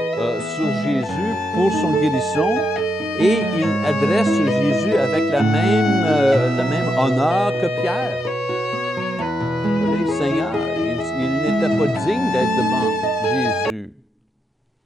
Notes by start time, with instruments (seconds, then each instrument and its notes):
Already playing: nylon-string guitar E3 B4, violin D#5
0.12 violin E5
0.17 nylon-string guitar G#4
0.39 nylon-string guitar B3
0.62 nylon-string guitar G#3
0.87 nylon-string guitar B3
1.07 nylon-string guitar F#2, violin A5
1.31 nylon-string guitar F#3
1.53 nylon-string guitar A3
1.73 nylon-string guitar D#4
1.93 nylon-string guitar A4
2.14 nylon-string guitar D#5
2.34 nylon-string guitar A4, violin G#5
2.56 nylon-string guitar D#5
2.76 nylon-string guitar A4, violin D#5
3.00 nylon-string guitar D#4
3.20 nylon-string guitar A3
3.41 nylon-string guitar F#3
3.62 nylon-string guitar G#2, violin C#5
3.83 nylon-string guitar G#3
4.05 nylon-string guitar B3
4.26 nylon-string guitar E4
4.47 nylon-string guitar B4, violin D#5
4.70 nylon-string guitar E4
4.92 nylon-string guitar B4, violin E5
5.15 nylon-string guitar E4
5.38 nylon-string guitar A2, violin F#5
5.63 nylon-string guitar A3
5.85 nylon-string guitar C#4
6.10 nylon-string guitar F#4
6.32 nylon-string guitar B2, violin E5
6.58 nylon-string guitar F#3
6.82 nylon-string guitar B3
7.05 nylon-string guitar F#4
7.30 nylon-string guitar B4, violin D#5
7.54 nylon-string guitar F#4
7.78 nylon-string guitar B4
8.02 nylon-string guitar F#4
8.25 nylon-string guitar B4, violin C#5
8.49 nylon-string guitar F#4
8.73 nylon-string guitar B3
8.97 nylon-string guitar F#3
9.19 nylon-string guitar E2, violin B4
9.40 nylon-string guitar B2
9.64 nylon-string guitar G#3
9.87 nylon-string guitar E4
10.08 nylon-string guitar G#4, violin C#5
10.31 nylon-string guitar E4
10.54 nylon-string guitar G#4, violin D#5
10.76 nylon-string guitar E4
10.98 nylon-string guitar G#4, violin E5
11.22 nylon-string guitar E4
11.46 nylon-string guitar G#3
11.72 nylon-string guitar B2
11.94 nylon-string guitar F#2, violin A5
12.17 nylon-string guitar F#3
12.40 nylon-string guitar A3
12.60 nylon-string guitar D#4
12.82 nylon-string guitar A4
13.03 nylon-string guitar D#5
13.24 nylon-string guitar A4, violin G#5
13.45 nylon-string guitar D#5
13.64 nylon-string guitar A4, violin C#5